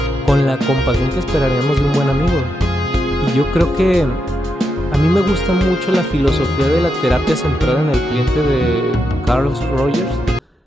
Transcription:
Already playing: A#1 A#2 C#3 A#3 C#4 F4 A#4 C5
0.27 C#4 F4 A#4 C5, kick, closed hi-hat
0.61 A#4, snare, closed hi-hat
0.78 C2
0.94 F1 C3 F3 G#3 C4 F4 G#4 C5, kick, closed hi-hat
1.11 F#1, closed hi-hat
1.28 F1 G#4, closed hi-hat
1.61 closed hi-hat
1.77 F1, kick
1.94 snare, closed hi-hat
2.11 F1
2.27 F2 C5, kick, closed hi-hat
2.61 F2 G#4, kick, closed hi-hat
2.93 C4 F4 G#4 C5, kick, closed hi-hat
3.11 F1
3.27 snare, closed hi-hat
3.44 F1
3.60 F1 C#3 C#4 F4 G#4 C5, kick, closed hi-hat
3.77 F#1, closed hi-hat
3.94 F1, closed hi-hat
4.27 F1, closed hi-hat
4.44 closed hi-hat
4.61 snare, closed hi-hat
4.78 F1
4.94 F2 G#4, kick, closed hi-hat
5.27 F1 A#4, closed hi-hat
5.60 C#4 F4 G#4 C5, kick, closed hi-hat
5.94 A#4, snare, closed hi-hat
6.11 G#1
6.27 D#2 D#3 A#3 C#4 D#4 F#4 G#4 A#4 C#5, kick, closed hi-hat
6.44 E2, closed hi-hat
6.61 D#2 G#4, closed hi-hat
6.94 closed hi-hat
7.10 D#2, kick, closed hi-hat
7.27 snare, closed hi-hat
7.45 D#2
7.61 D#3 A#4, kick, closed hi-hat
7.94 F#4, kick, closed hi-hat
8.11 A#2
8.27 A#1 D#4 F#4 A#4 C#5, kick, closed hi-hat
8.44 A#1
8.61 D#2, high tom
8.94 B1, mid tom
9.11 floor tom
9.27 A#1 A#2 C#3 A#3 C#4 F4 A#4 C5 F5, kick, closed hi-hat
9.44 muted clean electric guitar stroke
9.60 A#1 C#4 F4 C5 F5, closed hi-hat
9.77 C#4 F4 C5 F5, closed hi-hat
9.94 snare, closed hi-hat
10.11 A#1, muted clean electric guitar stroke
10.27 A#2 C#4 F4 G#4 C5 F5, kick, closed hi-hat

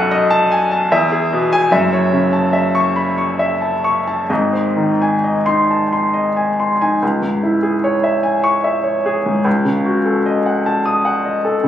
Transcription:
Already playing: B1 F#2 A4 D#5 F#5
0.11 D#5
0.30 A5
0.51 G#5
0.71 A5
0.92 E2 E5
1.12 G#4
1.33 B2
1.53 G#5
1.71 F#1 F#2 E5
1.93 C#5
2.13 C#3
2.33 A5
2.53 E5
2.75 C#6
2.96 B5
3.18 C#6
3.39 E5
3.61 A5
3.84 C#6
4.07 A5
4.29 G#1 G#2 D#5
4.53 C5
4.76 D#3 D#4
5.01 G#5
5.24 D#5
5.46 D#4 C6
5.71 A5
5.93 C6
6.14 D#5
6.37 G#5
6.60 C6
6.81 D#4 G#5
7.02 C#2
7.22 G#2
7.43 E4
7.63 G#4
7.84 C#5
8.04 E5
8.23 G#5
8.44 C#6
8.64 E5
8.84 C#5
9.06 G#4
9.26 G#2
9.45 C#2
9.65 C#3
9.85 F#4
10.05 A4
10.26 D#5
10.46 F#5
10.66 A5
10.86 D#6
11.05 F#5
11.25 D#5
11.45 A4
11.64 C#3

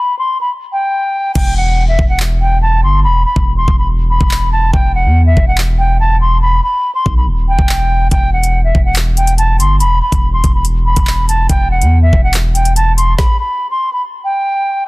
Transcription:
Already playing: B5
0.19 C6
0.41 B5
0.72 G5
1.35 E1 G5, kick, crash
1.57 F#5
1.88 E5
1.99 E1, kick
2.09 F#5
2.20 clap
2.41 G5
2.62 A5
2.83 G1 C6
3.04 E1 B5
3.26 B5
3.36 E1, kick
3.57 C6
3.68 E1, kick
3.79 B5
4.10 B5
4.21 E1, kick
4.31 clap
4.52 A5
4.73 E1 G5, kick
4.95 F#5
5.05 E2
5.26 E5
5.37 E1, kick
5.48 F#5
5.58 clap
5.79 G5
6.00 A5
6.21 C6
6.42 B5
6.64 B5
6.95 C6
7.06 B1, kick
7.17 B5
7.27 D#1
7.48 G5
7.59 E1, kick
7.69 clap
8.11 E1 G5, kick, closed hi-hat
8.33 F#5
8.43 closed hi-hat
8.64 E5
8.75 E1, kick
8.85 F#5
8.96 clap, closed hi-hat
9.17 G5, closed hi-hat
9.27 closed hi-hat
9.38 A5, closed hi-hat
9.59 G1 C6, closed hi-hat
9.80 E1 B5, closed hi-hat
10.02 B5
10.12 E1, kick, closed hi-hat
10.33 C6
10.44 E1, kick, closed hi-hat
10.55 B5
10.65 closed hi-hat
10.86 B5
10.96 E1, kick, closed hi-hat
11.07 clap
11.28 A5, closed hi-hat
11.49 E1 G5, kick, closed hi-hat
11.71 F#5
11.81 E2, closed hi-hat
12.02 E5
12.13 E1, kick
12.24 F#5
12.34 clap, closed hi-hat
12.55 G5, closed hi-hat
12.65 closed hi-hat
12.76 A5, closed hi-hat
12.97 C6, closed hi-hat
13.18 B5, kick, snare
13.40 B5
13.71 C6
13.93 B5
14.25 G5

